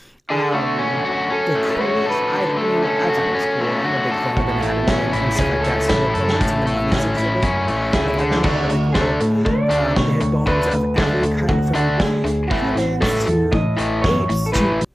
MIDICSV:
0, 0, Header, 1, 5, 480
1, 0, Start_track
1, 0, Tempo, 508906
1, 281, Time_signature, 4, 2, 24, 8
1, 14004, End_track
2, 0, Start_track
2, 0, Title_t, "Clean electric guitar"
2, 0, Program_c, 0, 27
2, 293, Note_on_c, 0, 68, 80
2, 507, Note_off_c, 0, 68, 0
2, 511, Note_on_c, 0, 66, 71
2, 1243, Note_off_c, 0, 66, 0
2, 1247, Note_on_c, 0, 69, 79
2, 1607, Note_off_c, 0, 69, 0
2, 1611, Note_on_c, 0, 73, 79
2, 1941, Note_off_c, 0, 73, 0
2, 1976, Note_on_c, 0, 71, 77
2, 2416, Note_off_c, 0, 71, 0
2, 2470, Note_on_c, 0, 69, 75
2, 2694, Note_off_c, 0, 69, 0
2, 2706, Note_on_c, 0, 69, 74
2, 3376, Note_off_c, 0, 69, 0
2, 4122, Note_on_c, 0, 66, 82
2, 4356, Note_on_c, 0, 64, 74
2, 4370, Note_off_c, 0, 66, 0
2, 5053, Note_on_c, 0, 68, 87
2, 5102, Note_off_c, 0, 64, 0
2, 5288, Note_off_c, 0, 68, 0
2, 5292, Note_on_c, 0, 69, 75
2, 7431, Note_off_c, 0, 69, 0
2, 7487, Note_on_c, 0, 68, 82
2, 7957, Note_off_c, 0, 68, 0
2, 7961, Note_on_c, 0, 66, 79
2, 8415, Note_off_c, 0, 66, 0
2, 8418, Note_on_c, 0, 69, 85
2, 8796, Note_off_c, 0, 69, 0
2, 8796, Note_on_c, 0, 68, 85
2, 8909, Note_off_c, 0, 68, 0
2, 8913, Note_on_c, 0, 74, 76
2, 9386, Note_off_c, 0, 74, 0
2, 9390, Note_on_c, 0, 73, 76
2, 9875, Note_off_c, 0, 73, 0
2, 9879, Note_on_c, 0, 71, 95
2, 10345, Note_on_c, 0, 69, 86
2, 10377, Note_off_c, 0, 71, 0
2, 10823, Note_off_c, 0, 69, 0
2, 10827, Note_on_c, 0, 66, 83
2, 11065, Note_off_c, 0, 66, 0
2, 11076, Note_on_c, 0, 66, 79
2, 11304, Note_off_c, 0, 66, 0
2, 11307, Note_on_c, 0, 68, 81
2, 11765, Note_off_c, 0, 68, 0
2, 11769, Note_on_c, 0, 66, 79
2, 12262, Note_off_c, 0, 66, 0
2, 12266, Note_on_c, 0, 69, 93
2, 12748, Note_on_c, 0, 75, 85
2, 12770, Note_off_c, 0, 69, 0
2, 13218, Note_off_c, 0, 75, 0
2, 13221, Note_on_c, 0, 73, 88
2, 13635, Note_off_c, 0, 73, 0
2, 13639, Note_on_c, 0, 69, 79
2, 13692, Note_off_c, 0, 69, 0
2, 13696, Note_on_c, 0, 71, 87
2, 14004, Note_off_c, 0, 71, 0
2, 14004, End_track
3, 0, Start_track
3, 0, Title_t, "Overdriven electric guitar"
3, 0, Program_c, 1, 29
3, 284, Note_on_c, 1, 50, 50
3, 505, Note_on_c, 1, 57, 49
3, 740, Note_on_c, 1, 61, 54
3, 986, Note_on_c, 1, 66, 53
3, 1226, Note_off_c, 1, 61, 0
3, 1230, Note_on_c, 1, 61, 64
3, 1459, Note_off_c, 1, 57, 0
3, 1462, Note_on_c, 1, 57, 56
3, 1483, Note_off_c, 1, 50, 0
3, 1696, Note_off_c, 1, 66, 0
3, 1707, Note_on_c, 1, 66, 57
3, 1945, Note_on_c, 1, 69, 57
3, 2187, Note_on_c, 1, 50, 58
3, 2422, Note_off_c, 1, 57, 0
3, 2426, Note_on_c, 1, 57, 57
3, 2662, Note_off_c, 1, 61, 0
3, 2666, Note_on_c, 1, 61, 54
3, 2908, Note_off_c, 1, 66, 0
3, 2919, Note_on_c, 1, 66, 57
3, 3156, Note_off_c, 1, 61, 0
3, 3160, Note_on_c, 1, 61, 64
3, 3395, Note_off_c, 1, 50, 0
3, 3399, Note_off_c, 1, 57, 0
3, 3403, Note_on_c, 1, 57, 60
3, 3623, Note_off_c, 1, 66, 0
3, 3634, Note_on_c, 1, 66, 59
3, 3879, Note_off_c, 1, 69, 0
3, 3882, Note_on_c, 1, 69, 63
3, 4114, Note_on_c, 1, 45, 63
3, 4119, Note_off_c, 1, 66, 0
3, 4352, Note_off_c, 1, 57, 0
3, 4356, Note_on_c, 1, 57, 51
3, 4606, Note_off_c, 1, 61, 0
3, 4610, Note_on_c, 1, 61, 53
3, 4838, Note_on_c, 1, 64, 58
3, 5082, Note_off_c, 1, 61, 0
3, 5086, Note_on_c, 1, 61, 67
3, 5319, Note_off_c, 1, 45, 0
3, 5319, Note_off_c, 1, 57, 0
3, 5322, Note_on_c, 1, 57, 58
3, 5542, Note_off_c, 1, 64, 0
3, 5553, Note_on_c, 1, 64, 66
3, 5788, Note_off_c, 1, 69, 0
3, 5792, Note_on_c, 1, 69, 62
3, 6036, Note_on_c, 1, 45, 60
3, 6274, Note_off_c, 1, 57, 0
3, 6285, Note_off_c, 1, 61, 0
3, 6285, Note_on_c, 1, 57, 56
3, 6521, Note_on_c, 1, 61, 54
3, 6750, Note_off_c, 1, 64, 0
3, 6762, Note_on_c, 1, 64, 67
3, 6997, Note_off_c, 1, 61, 0
3, 6999, Note_off_c, 1, 69, 0
3, 7008, Note_on_c, 1, 61, 71
3, 7230, Note_off_c, 1, 57, 0
3, 7241, Note_off_c, 1, 45, 0
3, 7241, Note_on_c, 1, 57, 56
3, 7470, Note_off_c, 1, 64, 0
3, 7482, Note_on_c, 1, 64, 67
3, 7716, Note_on_c, 1, 50, 56
3, 7723, Note_off_c, 1, 57, 0
3, 7723, Note_off_c, 1, 64, 0
3, 7727, Note_off_c, 1, 61, 0
3, 7944, Note_off_c, 1, 50, 0
3, 7956, Note_on_c, 1, 50, 75
3, 7968, Note_on_c, 1, 62, 72
3, 7969, Note_on_c, 1, 57, 90
3, 8186, Note_off_c, 1, 50, 0
3, 8192, Note_off_c, 1, 57, 0
3, 8192, Note_off_c, 1, 62, 0
3, 8207, Note_on_c, 1, 50, 59
3, 8210, Note_on_c, 1, 57, 60
3, 8422, Note_off_c, 1, 50, 0
3, 8423, Note_off_c, 1, 57, 0
3, 8436, Note_on_c, 1, 50, 69
3, 8447, Note_on_c, 1, 57, 71
3, 8450, Note_on_c, 1, 62, 68
3, 8666, Note_off_c, 1, 50, 0
3, 8672, Note_off_c, 1, 57, 0
3, 8673, Note_off_c, 1, 62, 0
3, 8683, Note_on_c, 1, 50, 57
3, 8683, Note_on_c, 1, 57, 68
3, 8900, Note_off_c, 1, 50, 0
3, 8900, Note_off_c, 1, 57, 0
3, 8914, Note_on_c, 1, 50, 63
3, 8919, Note_on_c, 1, 57, 76
3, 9131, Note_off_c, 1, 50, 0
3, 9138, Note_off_c, 1, 57, 0
3, 9142, Note_on_c, 1, 50, 73
3, 9149, Note_on_c, 1, 57, 76
3, 9155, Note_on_c, 1, 62, 86
3, 9379, Note_off_c, 1, 50, 0
3, 9383, Note_off_c, 1, 57, 0
3, 9386, Note_off_c, 1, 62, 0
3, 9393, Note_on_c, 1, 50, 69
3, 9399, Note_on_c, 1, 57, 68
3, 9615, Note_off_c, 1, 50, 0
3, 9618, Note_off_c, 1, 57, 0
3, 9628, Note_on_c, 1, 50, 56
3, 9631, Note_on_c, 1, 57, 70
3, 9852, Note_off_c, 1, 50, 0
3, 9854, Note_off_c, 1, 57, 0
3, 9868, Note_on_c, 1, 50, 68
3, 9870, Note_on_c, 1, 57, 71
3, 9876, Note_on_c, 1, 62, 71
3, 10091, Note_off_c, 1, 50, 0
3, 10096, Note_off_c, 1, 57, 0
3, 10102, Note_on_c, 1, 50, 58
3, 10106, Note_off_c, 1, 62, 0
3, 10108, Note_on_c, 1, 57, 62
3, 10330, Note_off_c, 1, 50, 0
3, 10332, Note_off_c, 1, 57, 0
3, 10340, Note_on_c, 1, 50, 73
3, 10353, Note_on_c, 1, 57, 74
3, 10356, Note_on_c, 1, 62, 77
3, 10578, Note_off_c, 1, 50, 0
3, 10585, Note_off_c, 1, 57, 0
3, 10586, Note_off_c, 1, 62, 0
3, 10593, Note_on_c, 1, 50, 59
3, 10599, Note_on_c, 1, 57, 61
3, 10815, Note_off_c, 1, 50, 0
3, 10818, Note_off_c, 1, 57, 0
3, 10838, Note_on_c, 1, 50, 67
3, 10838, Note_on_c, 1, 57, 70
3, 11058, Note_off_c, 1, 50, 0
3, 11058, Note_off_c, 1, 57, 0
3, 11070, Note_on_c, 1, 50, 81
3, 11074, Note_on_c, 1, 57, 83
3, 11084, Note_on_c, 1, 62, 91
3, 11303, Note_off_c, 1, 50, 0
3, 11305, Note_off_c, 1, 57, 0
3, 11310, Note_off_c, 1, 62, 0
3, 11316, Note_on_c, 1, 57, 78
3, 11317, Note_on_c, 1, 50, 67
3, 11537, Note_off_c, 1, 50, 0
3, 11537, Note_off_c, 1, 57, 0
3, 11547, Note_on_c, 1, 50, 65
3, 11553, Note_on_c, 1, 57, 64
3, 11772, Note_off_c, 1, 50, 0
3, 11775, Note_off_c, 1, 57, 0
3, 11796, Note_on_c, 1, 45, 77
3, 11800, Note_on_c, 1, 52, 77
3, 11801, Note_on_c, 1, 57, 83
3, 12021, Note_off_c, 1, 45, 0
3, 12028, Note_off_c, 1, 52, 0
3, 12029, Note_off_c, 1, 57, 0
3, 12032, Note_on_c, 1, 45, 61
3, 12044, Note_on_c, 1, 52, 60
3, 12255, Note_off_c, 1, 45, 0
3, 12260, Note_off_c, 1, 52, 0
3, 12271, Note_on_c, 1, 45, 70
3, 12281, Note_on_c, 1, 52, 82
3, 12281, Note_on_c, 1, 57, 84
3, 12495, Note_off_c, 1, 45, 0
3, 12506, Note_off_c, 1, 52, 0
3, 12507, Note_on_c, 1, 45, 64
3, 12509, Note_off_c, 1, 57, 0
3, 12517, Note_on_c, 1, 52, 74
3, 12732, Note_off_c, 1, 45, 0
3, 12737, Note_off_c, 1, 52, 0
3, 12755, Note_on_c, 1, 45, 68
3, 12757, Note_on_c, 1, 52, 71
3, 12973, Note_off_c, 1, 45, 0
3, 12977, Note_off_c, 1, 52, 0
3, 12984, Note_on_c, 1, 45, 85
3, 12990, Note_on_c, 1, 52, 84
3, 13002, Note_on_c, 1, 57, 85
3, 13220, Note_off_c, 1, 45, 0
3, 13223, Note_off_c, 1, 52, 0
3, 13229, Note_off_c, 1, 57, 0
3, 13239, Note_on_c, 1, 45, 71
3, 13244, Note_on_c, 1, 52, 73
3, 13458, Note_off_c, 1, 45, 0
3, 13460, Note_off_c, 1, 52, 0
3, 13480, Note_on_c, 1, 45, 54
3, 13482, Note_on_c, 1, 52, 58
3, 13699, Note_off_c, 1, 45, 0
3, 13699, Note_off_c, 1, 52, 0
3, 13708, Note_on_c, 1, 45, 72
3, 13720, Note_on_c, 1, 52, 81
3, 13720, Note_on_c, 1, 57, 84
3, 13942, Note_off_c, 1, 45, 0
3, 13948, Note_off_c, 1, 52, 0
3, 13948, Note_off_c, 1, 57, 0
3, 13973, Note_on_c, 1, 52, 59
3, 13974, Note_on_c, 1, 45, 61
3, 14004, Note_off_c, 1, 45, 0
3, 14004, Note_off_c, 1, 52, 0
3, 14004, End_track
4, 0, Start_track
4, 0, Title_t, "Picked electric bass"
4, 0, Program_c, 2, 34
4, 4116, Note_on_c, 2, 33, 76
4, 4352, Note_off_c, 2, 33, 0
4, 4368, Note_on_c, 2, 33, 75
4, 4592, Note_off_c, 2, 33, 0
4, 4597, Note_on_c, 2, 33, 70
4, 4833, Note_off_c, 2, 33, 0
4, 4850, Note_on_c, 2, 33, 80
4, 5075, Note_off_c, 2, 33, 0
4, 5081, Note_on_c, 2, 37, 77
4, 5548, Note_off_c, 2, 37, 0
4, 5564, Note_on_c, 2, 33, 82
4, 5797, Note_off_c, 2, 33, 0
4, 5808, Note_on_c, 2, 42, 73
4, 6039, Note_off_c, 2, 42, 0
4, 6043, Note_on_c, 2, 33, 80
4, 6509, Note_off_c, 2, 33, 0
4, 6525, Note_on_c, 2, 33, 73
4, 6758, Note_off_c, 2, 33, 0
4, 6772, Note_on_c, 2, 33, 71
4, 7001, Note_off_c, 2, 33, 0
4, 7008, Note_on_c, 2, 42, 78
4, 7239, Note_off_c, 2, 42, 0
4, 7252, Note_on_c, 2, 33, 75
4, 7478, Note_off_c, 2, 33, 0
4, 7484, Note_on_c, 2, 37, 80
4, 7714, Note_off_c, 2, 37, 0
4, 7720, Note_on_c, 2, 38, 70
4, 7955, Note_off_c, 2, 38, 0
4, 7962, Note_on_c, 2, 38, 83
4, 8170, Note_off_c, 2, 38, 0
4, 8194, Note_on_c, 2, 38, 72
4, 8405, Note_off_c, 2, 38, 0
4, 8447, Note_on_c, 2, 38, 72
4, 8653, Note_off_c, 2, 38, 0
4, 8689, Note_on_c, 2, 45, 85
4, 8894, Note_off_c, 2, 45, 0
4, 8919, Note_on_c, 2, 50, 81
4, 9128, Note_off_c, 2, 50, 0
4, 9156, Note_on_c, 2, 38, 75
4, 9367, Note_off_c, 2, 38, 0
4, 9395, Note_on_c, 2, 47, 81
4, 9606, Note_off_c, 2, 47, 0
4, 9634, Note_on_c, 2, 38, 76
4, 9846, Note_off_c, 2, 38, 0
4, 9874, Note_on_c, 2, 38, 82
4, 10086, Note_off_c, 2, 38, 0
4, 10119, Note_on_c, 2, 38, 73
4, 10328, Note_off_c, 2, 38, 0
4, 10355, Note_on_c, 2, 38, 68
4, 10566, Note_off_c, 2, 38, 0
4, 10586, Note_on_c, 2, 38, 83
4, 10801, Note_off_c, 2, 38, 0
4, 10835, Note_on_c, 2, 38, 79
4, 11046, Note_off_c, 2, 38, 0
4, 11073, Note_on_c, 2, 38, 77
4, 11285, Note_off_c, 2, 38, 0
4, 11315, Note_on_c, 2, 50, 75
4, 11526, Note_off_c, 2, 50, 0
4, 11541, Note_on_c, 2, 38, 73
4, 11793, Note_off_c, 2, 38, 0
4, 11793, Note_on_c, 2, 33, 86
4, 12005, Note_off_c, 2, 33, 0
4, 12030, Note_on_c, 2, 33, 77
4, 12243, Note_off_c, 2, 33, 0
4, 12280, Note_on_c, 2, 33, 82
4, 12489, Note_off_c, 2, 33, 0
4, 12524, Note_on_c, 2, 40, 78
4, 12731, Note_off_c, 2, 40, 0
4, 12756, Note_on_c, 2, 45, 80
4, 12967, Note_off_c, 2, 45, 0
4, 13003, Note_on_c, 2, 33, 73
4, 13210, Note_off_c, 2, 33, 0
4, 13242, Note_on_c, 2, 42, 83
4, 13450, Note_off_c, 2, 42, 0
4, 13479, Note_on_c, 2, 33, 76
4, 13688, Note_off_c, 2, 33, 0
4, 13723, Note_on_c, 2, 33, 75
4, 13931, Note_off_c, 2, 33, 0
4, 13962, Note_on_c, 2, 33, 77
4, 14004, Note_off_c, 2, 33, 0
4, 14004, End_track
5, 0, Start_track
5, 0, Title_t, "Drums"
5, 4120, Note_on_c, 9, 36, 94
5, 4122, Note_on_c, 9, 42, 65
5, 4214, Note_off_c, 9, 36, 0
5, 4216, Note_off_c, 9, 42, 0
5, 4361, Note_on_c, 9, 42, 53
5, 4455, Note_off_c, 9, 42, 0
5, 4596, Note_on_c, 9, 42, 76
5, 4600, Note_on_c, 9, 36, 94
5, 4600, Note_on_c, 9, 38, 87
5, 4690, Note_off_c, 9, 42, 0
5, 4694, Note_off_c, 9, 38, 0
5, 4695, Note_off_c, 9, 36, 0
5, 4840, Note_on_c, 9, 42, 52
5, 4935, Note_off_c, 9, 42, 0
5, 5079, Note_on_c, 9, 42, 78
5, 5081, Note_on_c, 9, 36, 93
5, 5174, Note_off_c, 9, 42, 0
5, 5176, Note_off_c, 9, 36, 0
5, 5324, Note_on_c, 9, 42, 56
5, 5418, Note_off_c, 9, 42, 0
5, 5556, Note_on_c, 9, 42, 86
5, 5560, Note_on_c, 9, 38, 104
5, 5562, Note_on_c, 9, 36, 102
5, 5650, Note_off_c, 9, 42, 0
5, 5654, Note_off_c, 9, 38, 0
5, 5656, Note_off_c, 9, 36, 0
5, 5799, Note_on_c, 9, 42, 52
5, 5893, Note_off_c, 9, 42, 0
5, 5925, Note_on_c, 9, 38, 62
5, 6020, Note_off_c, 9, 38, 0
5, 6042, Note_on_c, 9, 42, 76
5, 6045, Note_on_c, 9, 36, 86
5, 6136, Note_off_c, 9, 42, 0
5, 6139, Note_off_c, 9, 36, 0
5, 6290, Note_on_c, 9, 42, 51
5, 6384, Note_off_c, 9, 42, 0
5, 6526, Note_on_c, 9, 36, 92
5, 6527, Note_on_c, 9, 42, 69
5, 6531, Note_on_c, 9, 38, 85
5, 6620, Note_off_c, 9, 36, 0
5, 6621, Note_off_c, 9, 42, 0
5, 6625, Note_off_c, 9, 38, 0
5, 6769, Note_on_c, 9, 42, 53
5, 6864, Note_off_c, 9, 42, 0
5, 7000, Note_on_c, 9, 42, 71
5, 7005, Note_on_c, 9, 36, 107
5, 7094, Note_off_c, 9, 42, 0
5, 7099, Note_off_c, 9, 36, 0
5, 7243, Note_on_c, 9, 42, 51
5, 7337, Note_off_c, 9, 42, 0
5, 7478, Note_on_c, 9, 42, 73
5, 7481, Note_on_c, 9, 38, 94
5, 7482, Note_on_c, 9, 36, 103
5, 7572, Note_off_c, 9, 42, 0
5, 7576, Note_off_c, 9, 38, 0
5, 7577, Note_off_c, 9, 36, 0
5, 7719, Note_on_c, 9, 42, 48
5, 7814, Note_off_c, 9, 42, 0
5, 7839, Note_on_c, 9, 38, 63
5, 7933, Note_off_c, 9, 38, 0
5, 7958, Note_on_c, 9, 49, 76
5, 7962, Note_on_c, 9, 36, 93
5, 8052, Note_off_c, 9, 49, 0
5, 8057, Note_off_c, 9, 36, 0
5, 8201, Note_on_c, 9, 42, 77
5, 8296, Note_off_c, 9, 42, 0
5, 8440, Note_on_c, 9, 38, 85
5, 8444, Note_on_c, 9, 36, 91
5, 8534, Note_off_c, 9, 38, 0
5, 8538, Note_off_c, 9, 36, 0
5, 8681, Note_on_c, 9, 42, 81
5, 8775, Note_off_c, 9, 42, 0
5, 8923, Note_on_c, 9, 36, 98
5, 9018, Note_off_c, 9, 36, 0
5, 9153, Note_on_c, 9, 42, 82
5, 9248, Note_off_c, 9, 42, 0
5, 9397, Note_on_c, 9, 36, 100
5, 9398, Note_on_c, 9, 38, 102
5, 9491, Note_off_c, 9, 36, 0
5, 9492, Note_off_c, 9, 38, 0
5, 9623, Note_on_c, 9, 42, 71
5, 9717, Note_off_c, 9, 42, 0
5, 9873, Note_on_c, 9, 36, 90
5, 9967, Note_off_c, 9, 36, 0
5, 10105, Note_on_c, 9, 42, 77
5, 10199, Note_off_c, 9, 42, 0
5, 10356, Note_on_c, 9, 36, 97
5, 10358, Note_on_c, 9, 38, 93
5, 10451, Note_off_c, 9, 36, 0
5, 10453, Note_off_c, 9, 38, 0
5, 10594, Note_on_c, 9, 42, 80
5, 10688, Note_off_c, 9, 42, 0
5, 10835, Note_on_c, 9, 36, 101
5, 10930, Note_off_c, 9, 36, 0
5, 11081, Note_on_c, 9, 42, 69
5, 11175, Note_off_c, 9, 42, 0
5, 11317, Note_on_c, 9, 36, 99
5, 11317, Note_on_c, 9, 38, 100
5, 11412, Note_off_c, 9, 36, 0
5, 11412, Note_off_c, 9, 38, 0
5, 11566, Note_on_c, 9, 42, 73
5, 11661, Note_off_c, 9, 42, 0
5, 11798, Note_on_c, 9, 36, 96
5, 11893, Note_off_c, 9, 36, 0
5, 12045, Note_on_c, 9, 42, 72
5, 12048, Note_on_c, 9, 38, 30
5, 12139, Note_off_c, 9, 42, 0
5, 12143, Note_off_c, 9, 38, 0
5, 12280, Note_on_c, 9, 36, 95
5, 12285, Note_on_c, 9, 38, 85
5, 12374, Note_off_c, 9, 36, 0
5, 12379, Note_off_c, 9, 38, 0
5, 12517, Note_on_c, 9, 42, 71
5, 12612, Note_off_c, 9, 42, 0
5, 12758, Note_on_c, 9, 36, 97
5, 12852, Note_off_c, 9, 36, 0
5, 12999, Note_on_c, 9, 42, 80
5, 13093, Note_off_c, 9, 42, 0
5, 13243, Note_on_c, 9, 36, 107
5, 13246, Note_on_c, 9, 38, 97
5, 13337, Note_off_c, 9, 36, 0
5, 13340, Note_off_c, 9, 38, 0
5, 13485, Note_on_c, 9, 42, 73
5, 13579, Note_off_c, 9, 42, 0
5, 13727, Note_on_c, 9, 36, 89
5, 13821, Note_off_c, 9, 36, 0
5, 13968, Note_on_c, 9, 42, 81
5, 14004, Note_off_c, 9, 42, 0
5, 14004, End_track
0, 0, End_of_file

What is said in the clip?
um, the coolest. I, I mean, I thought it was cool. I'm a big fan of anatomy and, and stuff like that. So the bones in the mummies exhibit, I thought that was really cool. Um, they had bones of every kind, from humans to apes to